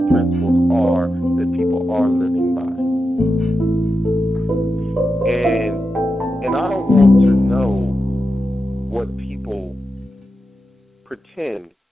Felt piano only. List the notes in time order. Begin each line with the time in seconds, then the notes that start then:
Already playing: D4 F4 B4 D5 G5
0.10 F3
0.47 C4
0.84 C5
1.22 C4
1.58 A4
1.97 C4
2.38 F4
2.78 C4
3.18 A3
3.60 E4
4.05 A4
4.49 E4 B4
4.96 C5 D5
5.21 C5
5.44 E4 E5
5.95 A4 G5
6.20 A5
6.47 E4 B5
6.89 C2
6.94 G2
7.00 G3
7.04 C4
7.10 E4
7.15 B4